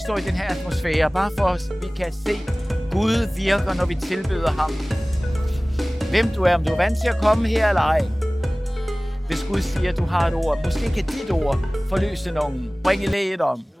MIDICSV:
0, 0, Header, 1, 5, 480
1, 0, Start_track
1, 0, Tempo, 441176
1, 1498, Time_signature, 4, 2, 24, 8
1, 14285, End_track
2, 0, Start_track
2, 0, Title_t, "Synth pluck"
2, 0, Program_c, 0, 84
2, 54, Note_on_c, 0, 73, 88
2, 507, Note_off_c, 0, 73, 0
2, 534, Note_on_c, 0, 73, 97
2, 746, Note_off_c, 0, 73, 0
2, 781, Note_on_c, 0, 71, 85
2, 1231, Note_off_c, 0, 71, 0
2, 1257, Note_on_c, 0, 69, 96
2, 1468, Note_off_c, 0, 69, 0
2, 1501, Note_on_c, 0, 71, 101
2, 1838, Note_off_c, 0, 71, 0
2, 1856, Note_on_c, 0, 69, 80
2, 1962, Note_off_c, 0, 69, 0
2, 1982, Note_on_c, 0, 68, 90
2, 2432, Note_off_c, 0, 68, 0
2, 2457, Note_on_c, 0, 69, 98
2, 2668, Note_off_c, 0, 69, 0
2, 2690, Note_on_c, 0, 71, 77
2, 2904, Note_off_c, 0, 71, 0
2, 2940, Note_on_c, 0, 71, 91
2, 3391, Note_off_c, 0, 71, 0
2, 3421, Note_on_c, 0, 73, 105
2, 3758, Note_off_c, 0, 73, 0
2, 3776, Note_on_c, 0, 75, 77
2, 3882, Note_off_c, 0, 75, 0
2, 3901, Note_on_c, 0, 71, 82
2, 4464, Note_off_c, 0, 71, 0
2, 4499, Note_on_c, 0, 69, 73
2, 4709, Note_off_c, 0, 69, 0
2, 4733, Note_on_c, 0, 68, 77
2, 4841, Note_off_c, 0, 68, 0
2, 4862, Note_on_c, 0, 66, 89
2, 5071, Note_off_c, 0, 66, 0
2, 5095, Note_on_c, 0, 68, 80
2, 5307, Note_off_c, 0, 68, 0
2, 5340, Note_on_c, 0, 73, 100
2, 5678, Note_off_c, 0, 73, 0
2, 5695, Note_on_c, 0, 71, 77
2, 5802, Note_off_c, 0, 71, 0
2, 5822, Note_on_c, 0, 69, 86
2, 6272, Note_off_c, 0, 69, 0
2, 6298, Note_on_c, 0, 71, 93
2, 6509, Note_off_c, 0, 71, 0
2, 6537, Note_on_c, 0, 73, 91
2, 6748, Note_off_c, 0, 73, 0
2, 6774, Note_on_c, 0, 73, 85
2, 7227, Note_off_c, 0, 73, 0
2, 7255, Note_on_c, 0, 75, 114
2, 7595, Note_off_c, 0, 75, 0
2, 7627, Note_on_c, 0, 76, 75
2, 7729, Note_off_c, 0, 76, 0
2, 7738, Note_on_c, 0, 73, 84
2, 8190, Note_off_c, 0, 73, 0
2, 8225, Note_on_c, 0, 73, 86
2, 8433, Note_off_c, 0, 73, 0
2, 8458, Note_on_c, 0, 71, 91
2, 8910, Note_off_c, 0, 71, 0
2, 8942, Note_on_c, 0, 69, 92
2, 9151, Note_off_c, 0, 69, 0
2, 9177, Note_on_c, 0, 71, 105
2, 9516, Note_off_c, 0, 71, 0
2, 9535, Note_on_c, 0, 69, 80
2, 9642, Note_off_c, 0, 69, 0
2, 9660, Note_on_c, 0, 68, 92
2, 10111, Note_off_c, 0, 68, 0
2, 10146, Note_on_c, 0, 69, 96
2, 10353, Note_off_c, 0, 69, 0
2, 10379, Note_on_c, 0, 71, 82
2, 10589, Note_off_c, 0, 71, 0
2, 10618, Note_on_c, 0, 71, 89
2, 11070, Note_off_c, 0, 71, 0
2, 11102, Note_on_c, 0, 73, 108
2, 11439, Note_off_c, 0, 73, 0
2, 11454, Note_on_c, 0, 75, 78
2, 11561, Note_off_c, 0, 75, 0
2, 11576, Note_on_c, 0, 71, 87
2, 12141, Note_off_c, 0, 71, 0
2, 12178, Note_on_c, 0, 69, 80
2, 12389, Note_off_c, 0, 69, 0
2, 12421, Note_on_c, 0, 68, 73
2, 12525, Note_off_c, 0, 68, 0
2, 12542, Note_on_c, 0, 66, 82
2, 12751, Note_off_c, 0, 66, 0
2, 12775, Note_on_c, 0, 69, 81
2, 12987, Note_off_c, 0, 69, 0
2, 13023, Note_on_c, 0, 73, 101
2, 13359, Note_off_c, 0, 73, 0
2, 13378, Note_on_c, 0, 71, 77
2, 13483, Note_off_c, 0, 71, 0
2, 13501, Note_on_c, 0, 69, 82
2, 13951, Note_off_c, 0, 69, 0
2, 13986, Note_on_c, 0, 71, 81
2, 14193, Note_off_c, 0, 71, 0
2, 14217, Note_on_c, 0, 73, 94
2, 14285, Note_off_c, 0, 73, 0
2, 14285, End_track
3, 0, Start_track
3, 0, Title_t, "808-style bass"
3, 0, Program_c, 1, 38
3, 0, Note_on_c, 1, 33, 115
3, 270, Note_off_c, 1, 33, 0
3, 298, Note_on_c, 1, 33, 107
3, 759, Note_off_c, 1, 33, 0
3, 780, Note_on_c, 1, 33, 105
3, 1010, Note_off_c, 1, 33, 0
3, 1019, Note_on_c, 1, 33, 103
3, 1480, Note_off_c, 1, 33, 0
3, 1499, Note_on_c, 1, 32, 111
3, 2655, Note_off_c, 1, 32, 0
3, 2698, Note_on_c, 1, 32, 106
3, 2929, Note_off_c, 1, 32, 0
3, 2938, Note_on_c, 1, 32, 109
3, 3169, Note_off_c, 1, 32, 0
3, 3179, Note_on_c, 1, 44, 104
3, 3409, Note_off_c, 1, 44, 0
3, 3418, Note_on_c, 1, 32, 112
3, 3879, Note_off_c, 1, 32, 0
3, 3898, Note_on_c, 1, 32, 109
3, 4129, Note_off_c, 1, 32, 0
3, 4139, Note_on_c, 1, 32, 105
3, 4369, Note_off_c, 1, 32, 0
3, 4618, Note_on_c, 1, 30, 104
3, 4849, Note_off_c, 1, 30, 0
3, 4860, Note_on_c, 1, 32, 106
3, 5320, Note_off_c, 1, 32, 0
3, 5339, Note_on_c, 1, 37, 115
3, 6495, Note_off_c, 1, 37, 0
3, 6539, Note_on_c, 1, 37, 107
3, 6769, Note_off_c, 1, 37, 0
3, 6780, Note_on_c, 1, 37, 106
3, 7010, Note_off_c, 1, 37, 0
3, 7020, Note_on_c, 1, 37, 108
3, 7250, Note_off_c, 1, 37, 0
3, 7259, Note_on_c, 1, 37, 115
3, 7950, Note_off_c, 1, 37, 0
3, 7979, Note_on_c, 1, 37, 106
3, 8440, Note_off_c, 1, 37, 0
3, 8459, Note_on_c, 1, 37, 108
3, 8689, Note_off_c, 1, 37, 0
3, 8700, Note_on_c, 1, 37, 109
3, 9160, Note_off_c, 1, 37, 0
3, 9179, Note_on_c, 1, 30, 112
3, 10335, Note_off_c, 1, 30, 0
3, 10380, Note_on_c, 1, 30, 108
3, 10610, Note_off_c, 1, 30, 0
3, 10620, Note_on_c, 1, 30, 104
3, 10850, Note_off_c, 1, 30, 0
3, 10860, Note_on_c, 1, 42, 104
3, 11090, Note_off_c, 1, 42, 0
3, 11100, Note_on_c, 1, 30, 114
3, 11560, Note_off_c, 1, 30, 0
3, 11579, Note_on_c, 1, 30, 114
3, 11809, Note_off_c, 1, 30, 0
3, 11820, Note_on_c, 1, 30, 105
3, 12050, Note_off_c, 1, 30, 0
3, 12299, Note_on_c, 1, 28, 106
3, 12529, Note_off_c, 1, 28, 0
3, 12539, Note_on_c, 1, 30, 110
3, 13000, Note_off_c, 1, 30, 0
3, 13018, Note_on_c, 1, 33, 116
3, 14175, Note_off_c, 1, 33, 0
3, 14219, Note_on_c, 1, 33, 112
3, 14285, Note_off_c, 1, 33, 0
3, 14285, End_track
4, 0, Start_track
4, 0, Title_t, "Impact"
4, 0, Program_c, 2, 103
4, 5340, Note_on_c, 2, 60, 88
4, 7259, Note_off_c, 2, 60, 0
4, 14285, End_track
5, 0, Start_track
5, 0, Title_t, "Drums"
5, 61, Note_on_c, 9, 42, 68
5, 170, Note_off_c, 9, 42, 0
5, 178, Note_on_c, 9, 38, 113
5, 287, Note_off_c, 9, 38, 0
5, 297, Note_on_c, 9, 42, 85
5, 298, Note_on_c, 9, 36, 91
5, 406, Note_off_c, 9, 42, 0
5, 407, Note_off_c, 9, 36, 0
5, 538, Note_on_c, 9, 38, 119
5, 544, Note_on_c, 9, 42, 75
5, 647, Note_off_c, 9, 38, 0
5, 652, Note_off_c, 9, 42, 0
5, 775, Note_on_c, 9, 42, 77
5, 779, Note_on_c, 9, 36, 99
5, 883, Note_off_c, 9, 42, 0
5, 888, Note_off_c, 9, 36, 0
5, 1017, Note_on_c, 9, 42, 83
5, 1019, Note_on_c, 9, 36, 102
5, 1126, Note_off_c, 9, 42, 0
5, 1128, Note_off_c, 9, 36, 0
5, 1258, Note_on_c, 9, 46, 52
5, 1367, Note_off_c, 9, 46, 0
5, 1499, Note_on_c, 9, 36, 123
5, 1499, Note_on_c, 9, 42, 80
5, 1608, Note_off_c, 9, 36, 0
5, 1608, Note_off_c, 9, 42, 0
5, 1743, Note_on_c, 9, 42, 98
5, 1851, Note_off_c, 9, 42, 0
5, 1981, Note_on_c, 9, 42, 70
5, 2090, Note_off_c, 9, 42, 0
5, 2218, Note_on_c, 9, 42, 85
5, 2327, Note_off_c, 9, 42, 0
5, 2458, Note_on_c, 9, 38, 122
5, 2464, Note_on_c, 9, 42, 76
5, 2567, Note_off_c, 9, 38, 0
5, 2573, Note_off_c, 9, 42, 0
5, 2699, Note_on_c, 9, 36, 98
5, 2699, Note_on_c, 9, 42, 79
5, 2759, Note_off_c, 9, 42, 0
5, 2759, Note_on_c, 9, 42, 68
5, 2808, Note_off_c, 9, 36, 0
5, 2820, Note_off_c, 9, 42, 0
5, 2820, Note_on_c, 9, 42, 58
5, 2879, Note_off_c, 9, 42, 0
5, 2879, Note_on_c, 9, 42, 46
5, 2937, Note_off_c, 9, 42, 0
5, 2937, Note_on_c, 9, 42, 84
5, 2939, Note_on_c, 9, 36, 101
5, 3046, Note_off_c, 9, 42, 0
5, 3048, Note_off_c, 9, 36, 0
5, 3179, Note_on_c, 9, 36, 94
5, 3288, Note_off_c, 9, 36, 0
5, 3418, Note_on_c, 9, 36, 119
5, 3418, Note_on_c, 9, 42, 81
5, 3527, Note_off_c, 9, 36, 0
5, 3527, Note_off_c, 9, 42, 0
5, 3662, Note_on_c, 9, 42, 96
5, 3771, Note_off_c, 9, 42, 0
5, 3778, Note_on_c, 9, 38, 71
5, 3887, Note_off_c, 9, 38, 0
5, 3898, Note_on_c, 9, 36, 95
5, 3901, Note_on_c, 9, 42, 68
5, 4007, Note_off_c, 9, 36, 0
5, 4009, Note_off_c, 9, 42, 0
5, 4018, Note_on_c, 9, 38, 109
5, 4126, Note_off_c, 9, 38, 0
5, 4137, Note_on_c, 9, 42, 82
5, 4139, Note_on_c, 9, 36, 89
5, 4246, Note_off_c, 9, 42, 0
5, 4247, Note_off_c, 9, 36, 0
5, 4378, Note_on_c, 9, 38, 119
5, 4384, Note_on_c, 9, 42, 76
5, 4487, Note_off_c, 9, 38, 0
5, 4492, Note_off_c, 9, 42, 0
5, 4614, Note_on_c, 9, 42, 80
5, 4619, Note_on_c, 9, 36, 101
5, 4723, Note_off_c, 9, 42, 0
5, 4728, Note_off_c, 9, 36, 0
5, 4857, Note_on_c, 9, 42, 85
5, 4859, Note_on_c, 9, 36, 102
5, 4859, Note_on_c, 9, 38, 60
5, 4966, Note_off_c, 9, 42, 0
5, 4968, Note_off_c, 9, 36, 0
5, 4968, Note_off_c, 9, 38, 0
5, 4978, Note_on_c, 9, 38, 65
5, 5087, Note_off_c, 9, 38, 0
5, 5098, Note_on_c, 9, 42, 69
5, 5099, Note_on_c, 9, 38, 95
5, 5207, Note_off_c, 9, 42, 0
5, 5208, Note_off_c, 9, 38, 0
5, 5219, Note_on_c, 9, 38, 91
5, 5328, Note_off_c, 9, 38, 0
5, 5339, Note_on_c, 9, 36, 127
5, 5339, Note_on_c, 9, 42, 79
5, 5339, Note_on_c, 9, 49, 109
5, 5447, Note_off_c, 9, 42, 0
5, 5447, Note_off_c, 9, 49, 0
5, 5448, Note_off_c, 9, 36, 0
5, 5582, Note_on_c, 9, 42, 93
5, 5691, Note_off_c, 9, 42, 0
5, 5821, Note_on_c, 9, 42, 77
5, 5930, Note_off_c, 9, 42, 0
5, 6298, Note_on_c, 9, 38, 120
5, 6304, Note_on_c, 9, 42, 78
5, 6407, Note_off_c, 9, 38, 0
5, 6413, Note_off_c, 9, 42, 0
5, 6535, Note_on_c, 9, 42, 82
5, 6538, Note_on_c, 9, 38, 94
5, 6539, Note_on_c, 9, 36, 97
5, 6643, Note_off_c, 9, 42, 0
5, 6647, Note_off_c, 9, 38, 0
5, 6648, Note_off_c, 9, 36, 0
5, 6659, Note_on_c, 9, 38, 67
5, 6768, Note_off_c, 9, 38, 0
5, 6777, Note_on_c, 9, 42, 78
5, 6780, Note_on_c, 9, 36, 104
5, 6886, Note_off_c, 9, 42, 0
5, 6888, Note_off_c, 9, 36, 0
5, 7019, Note_on_c, 9, 36, 91
5, 7128, Note_off_c, 9, 36, 0
5, 7258, Note_on_c, 9, 42, 78
5, 7259, Note_on_c, 9, 36, 127
5, 7367, Note_off_c, 9, 42, 0
5, 7368, Note_off_c, 9, 36, 0
5, 7499, Note_on_c, 9, 42, 80
5, 7560, Note_off_c, 9, 42, 0
5, 7560, Note_on_c, 9, 42, 77
5, 7619, Note_off_c, 9, 42, 0
5, 7619, Note_on_c, 9, 42, 77
5, 7679, Note_off_c, 9, 42, 0
5, 7679, Note_on_c, 9, 42, 80
5, 7742, Note_off_c, 9, 42, 0
5, 7742, Note_on_c, 9, 42, 75
5, 7851, Note_off_c, 9, 42, 0
5, 7859, Note_on_c, 9, 38, 114
5, 7968, Note_off_c, 9, 38, 0
5, 7979, Note_on_c, 9, 36, 95
5, 7979, Note_on_c, 9, 42, 76
5, 8088, Note_off_c, 9, 36, 0
5, 8088, Note_off_c, 9, 42, 0
5, 8220, Note_on_c, 9, 38, 122
5, 8225, Note_on_c, 9, 42, 80
5, 8328, Note_off_c, 9, 38, 0
5, 8334, Note_off_c, 9, 42, 0
5, 8459, Note_on_c, 9, 36, 96
5, 8568, Note_off_c, 9, 36, 0
5, 8697, Note_on_c, 9, 42, 77
5, 8699, Note_on_c, 9, 36, 101
5, 8806, Note_off_c, 9, 42, 0
5, 8808, Note_off_c, 9, 36, 0
5, 8938, Note_on_c, 9, 42, 73
5, 9047, Note_off_c, 9, 42, 0
5, 9179, Note_on_c, 9, 36, 121
5, 9180, Note_on_c, 9, 42, 83
5, 9288, Note_off_c, 9, 36, 0
5, 9288, Note_off_c, 9, 42, 0
5, 9423, Note_on_c, 9, 42, 92
5, 9532, Note_off_c, 9, 42, 0
5, 9662, Note_on_c, 9, 42, 76
5, 9771, Note_off_c, 9, 42, 0
5, 10139, Note_on_c, 9, 38, 122
5, 10144, Note_on_c, 9, 42, 77
5, 10248, Note_off_c, 9, 38, 0
5, 10253, Note_off_c, 9, 42, 0
5, 10375, Note_on_c, 9, 42, 83
5, 10379, Note_on_c, 9, 38, 92
5, 10380, Note_on_c, 9, 36, 98
5, 10484, Note_off_c, 9, 42, 0
5, 10487, Note_off_c, 9, 38, 0
5, 10489, Note_off_c, 9, 36, 0
5, 10500, Note_on_c, 9, 38, 70
5, 10609, Note_off_c, 9, 38, 0
5, 10618, Note_on_c, 9, 42, 78
5, 10620, Note_on_c, 9, 36, 102
5, 10727, Note_off_c, 9, 42, 0
5, 10729, Note_off_c, 9, 36, 0
5, 10860, Note_on_c, 9, 36, 96
5, 10969, Note_off_c, 9, 36, 0
5, 11099, Note_on_c, 9, 42, 80
5, 11100, Note_on_c, 9, 36, 127
5, 11208, Note_off_c, 9, 36, 0
5, 11208, Note_off_c, 9, 42, 0
5, 11343, Note_on_c, 9, 42, 92
5, 11452, Note_off_c, 9, 42, 0
5, 11579, Note_on_c, 9, 36, 95
5, 11582, Note_on_c, 9, 42, 78
5, 11688, Note_off_c, 9, 36, 0
5, 11691, Note_off_c, 9, 42, 0
5, 11699, Note_on_c, 9, 38, 115
5, 11808, Note_off_c, 9, 38, 0
5, 11818, Note_on_c, 9, 42, 81
5, 11819, Note_on_c, 9, 36, 93
5, 11927, Note_off_c, 9, 42, 0
5, 11928, Note_off_c, 9, 36, 0
5, 12058, Note_on_c, 9, 37, 72
5, 12058, Note_on_c, 9, 38, 120
5, 12064, Note_on_c, 9, 42, 78
5, 12167, Note_off_c, 9, 37, 0
5, 12167, Note_off_c, 9, 38, 0
5, 12172, Note_off_c, 9, 42, 0
5, 12299, Note_on_c, 9, 36, 99
5, 12408, Note_off_c, 9, 36, 0
5, 12536, Note_on_c, 9, 42, 76
5, 12539, Note_on_c, 9, 36, 106
5, 12645, Note_off_c, 9, 42, 0
5, 12648, Note_off_c, 9, 36, 0
5, 12659, Note_on_c, 9, 37, 95
5, 12768, Note_off_c, 9, 37, 0
5, 12777, Note_on_c, 9, 46, 52
5, 12886, Note_off_c, 9, 46, 0
5, 13018, Note_on_c, 9, 42, 79
5, 13019, Note_on_c, 9, 36, 124
5, 13127, Note_off_c, 9, 36, 0
5, 13127, Note_off_c, 9, 42, 0
5, 13261, Note_on_c, 9, 42, 91
5, 13370, Note_off_c, 9, 42, 0
5, 13501, Note_on_c, 9, 42, 72
5, 13610, Note_off_c, 9, 42, 0
5, 13977, Note_on_c, 9, 38, 124
5, 13983, Note_on_c, 9, 42, 75
5, 14086, Note_off_c, 9, 38, 0
5, 14092, Note_off_c, 9, 42, 0
5, 14214, Note_on_c, 9, 42, 81
5, 14217, Note_on_c, 9, 38, 92
5, 14218, Note_on_c, 9, 36, 97
5, 14285, Note_off_c, 9, 36, 0
5, 14285, Note_off_c, 9, 38, 0
5, 14285, Note_off_c, 9, 42, 0
5, 14285, End_track
0, 0, End_of_file